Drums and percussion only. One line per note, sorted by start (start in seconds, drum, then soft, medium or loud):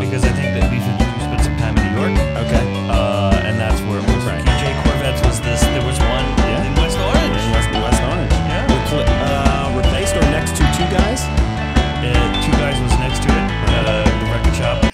0.04 closed hi-hat medium
0.23 kick loud
0.23 snare medium
0.23 closed hi-hat medium
0.42 closed hi-hat medium
0.61 kick loud
0.61 closed hi-hat medium
0.80 closed hi-hat soft
1.00 kick loud
1.00 snare loud
1.00 closed hi-hat medium
1.20 closed hi-hat medium
1.38 kick loud
1.38 closed hi-hat medium
1.58 snare soft
1.58 closed hi-hat medium
1.77 kick medium
1.77 snare medium
1.77 closed hi-hat medium
1.97 closed hi-hat medium
2.16 kick loud
2.16 closed hi-hat medium
2.35 closed hi-hat medium
2.45 snare soft
2.54 kick loud
2.54 snare medium
2.54 closed hi-hat medium
2.74 closed hi-hat medium
2.93 kick medium
2.93 closed hi-hat medium
3.13 closed hi-hat medium
3.31 kick loud
3.31 snare medium
3.31 closed hi-hat medium
3.51 closed hi-hat medium
3.70 kick loud
3.70 closed hi-hat medium
3.90 closed hi-hat medium
3.99 snare soft
4.08 kick medium
4.08 snare loud
4.08 closed hi-hat medium
4.27 closed hi-hat medium
4.46 kick loud
4.46 crash loud
4.66 ride medium
4.85 kick loud
4.85 snare loud
4.85 ride medium
5.04 ride medium
5.14 snare soft
5.23 kick loud
5.23 ride loud
5.43 ride medium
5.62 kick loud
5.62 snare loud
5.62 ride loud
5.81 ride medium
6.00 kick loud
6.00 ride loud
6.19 ride medium
6.37 kick loud
6.37 snare loud
6.37 ride loud
6.57 ride medium
6.76 kick loud
6.76 ride loud
6.95 ride medium
7.14 kick loud
7.14 snare loud
7.14 ride medium
7.34 ride medium
7.53 kick loud
7.53 ride medium
7.73 ride medium
7.92 kick loud
7.92 snare loud
7.92 ride medium
8.11 ride medium
8.30 kick loud
8.30 ride loud
8.50 ride medium
8.69 kick loud
8.69 snare loud
8.69 ride medium
8.88 ride medium
9.07 kick loud
9.07 ride medium
9.26 ride medium
9.45 kick loud
9.45 snare loud
9.45 ride loud
9.65 ride medium
9.83 kick loud
9.83 ride loud
10.03 ride medium
10.22 kick loud
10.22 snare loud
10.22 ride loud
10.41 ride medium
10.60 kick loud
10.60 crash medium
10.79 ride medium
10.98 kick loud
10.98 snare loud
10.98 ride medium
11.18 ride medium
11.28 snare soft
11.37 kick loud
11.37 ride loud
11.57 ride medium
11.76 kick loud
11.76 snare loud
11.76 ride loud
11.95 ride medium
12.14 kick loud
12.14 ride medium
12.34 ride medium
12.53 kick loud
12.53 snare loud
12.53 ride medium
12.72 ride medium
12.90 kick loud
12.90 ride medium
13.09 ride medium
13.28 kick loud
13.28 snare loud
13.28 ride loud
13.48 ride medium
13.67 kick loud
13.67 ride medium
13.87 ride medium
14.06 kick loud
14.06 snare loud
14.06 ride medium
14.25 ride medium
14.44 kick loud
14.44 ride medium
14.63 ride medium
14.82 kick loud
14.82 snare loud
14.82 ride medium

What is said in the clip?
because I think that B52 spent some time in New York, Okay. uh, and that's where it was. Right. PJ Korvettes was this. There was one Yeah. in West Orange. In West, West Orange. Yeah. Repl- uh, replaced or next to two guys? Uh, two guys was next to it. uh the record shop. Uh-huh.